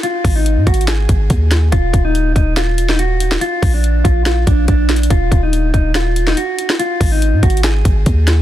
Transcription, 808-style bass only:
\new Staff \with { instrumentName = "808-style bass" } { \clef bass \time 4/4 \key ees \minor \tempo 4 = 142 r8 aes,,8. aes,16 aes,,4 aes,,8 ees,4 | ees,,8 ees,,4 ees,,2~ ees,,8 | r8 bes,,4 bes,,4 bes,,8 bes,,4 | ees,,8 ees,,4 ees,,4. r4 |
r8 aes,,8. aes,16 aes,,4 aes,,8 ees,4 | }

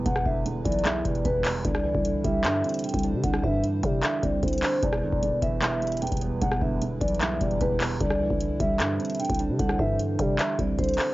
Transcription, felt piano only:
\new Staff \with { instrumentName = "Felt piano" } { \clef bass \time 4/4 \key c \lydian \tempo 4 = 151 <e, g b>8 d8 e,8 e8 e,8 g8 e,8 b8 | d8 e8 d8 g8 d8 c'8 d8 d'8 | d8 e8 d8 g8 d8 c'8 d8 d'8 | e,8 d8 e,8 e8 e,8 g8 e,8 b8 |
e,8 d8 e,8 e8 e,8 g8 e,8 b8 | d8 e8 d8 g8 d8 c'8 d8 d'8 | d8 e8 d8 g8 d8 c'8 d8 d'8 | }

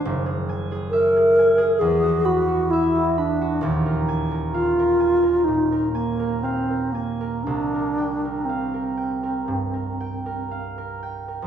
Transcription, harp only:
\new Staff \with { instrumentName = "Harp" } { \time 4/4 \key c \minor \tempo 4 = 64 <ges,, aes''>16 aes'16 aes''16 aes'16 fes''16 aes'16 aes''16 aes'16 e,16 fis'16 b''16 fis'16 e''16 fis'16 b''16 fis'16 | <ees,, ees,>16 bes'16 aes''16 bes'16 f''16 bes'16 aes''16 bes'16 bes,16 bes'16 aes''16 bes'16 f''16 bes'16 aes''16 bes'16 | c,16 bes'16 g''16 bes'16 f''16 bes'16 g''16 bes'16 g,16 bes'16 g''16 bes'16 f''16 bes'16 g''16 bes'16 | }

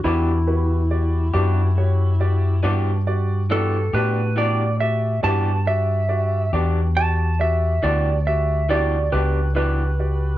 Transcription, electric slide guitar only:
\new Staff \with { instrumentName = "Electric slide guitar" } { \time 12/8 \key e \dorian \tempo 4. = 46 e'2. r4 a'8 b'8 d''8 e''8 | a''8 e''4 r8 a''8 e''8 d''8 e''8 d''8 b'8 b'4 | }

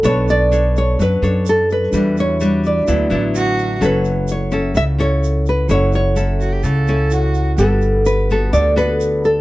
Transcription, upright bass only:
\new Staff \with { instrumentName = "Upright bass" } { \clef bass \time 4/4 \key fis \phrygian \tempo 4 = 127 b,,2 fis,8 fis,4. | e,2 d,8 a,,4. | fis,,2 cis,2 | fis,,2 cis,2 |
g,,2 d,2 | }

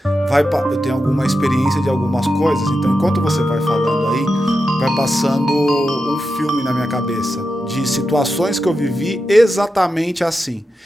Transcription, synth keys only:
\new Staff \with { instrumentName = "Synth keys" } { \clef bass \time 4/4 \key g \minor \tempo 4 = 149 g,4. d'4 d8 g8 g,8 | g,4. d'4 d8 g8 g,8 | ees4. ees''4 g8 bes8 ees8~ | ees2 r2 |
r1 | r1 | }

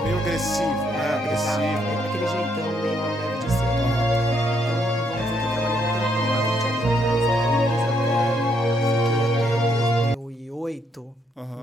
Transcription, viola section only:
\new Staff \with { instrumentName = "Viola section" } { \time 4/4 \key bes \dorian \tempo 4 = 71 c''8 des''8 ees''4 c''4 bes'8 c''8 | des''4 ees''8 des''8 c''2 | bes'8 des''8 c''4 bes'2 | }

